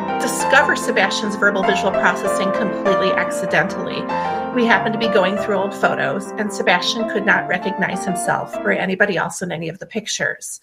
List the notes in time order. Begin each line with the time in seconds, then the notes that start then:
0.00 E3 G3 C4
0.08 A#4 G5
0.20 E3 G3 C4
0.40 F2 C5 A5
0.61 F3 A3 C4
0.81 F3 A3 C4
1.02 F3 A3 C4
1.24 F3 A3 C4
1.44 F3 A3 C4
1.63 F2 A4 F5
1.85 F3 A3 C4
1.94 G4 E5
2.05 F3 A3 C4
2.25 F3 A3 C4 F4 D5
2.46 F3 A3 C4
2.55 E4 C5
2.66 F3 A3 C4
2.85 F2 F4 D5
3.07 F3 A#3 D4
3.27 F3 A#3 D4
3.48 E2
3.68 G3 A#3 C4
3.91 G3 A#3 C4
4.09 F2 C5 A5
4.25 A#4 G5
4.31 F3 A3 C4
4.52 F3 A3 C4
4.72 D2 A#4 F5
4.93 F3 A#3 D4
5.03 F4 D5
5.15 F3 A#3 D4
5.37 C2 G4 E5
5.60 G3 C4 G4
5.82 G3 C4 G4
6.03 G3 C4 G4
6.25 G3 C4 G4
6.46 G3 C4 G4
6.68 F3 C4 C5
6.84 A3
6.99 C4 E4 E5
7.17 F4
7.30 D3 F4 F5
7.46 A3
7.62 D4 A4 A5
7.78 F4
7.92 A#3 G4 G5
8.07 A#3 F4 F5
8.24 D4
8.39 F4
8.53 A#3 E4 E5
8.70 A#3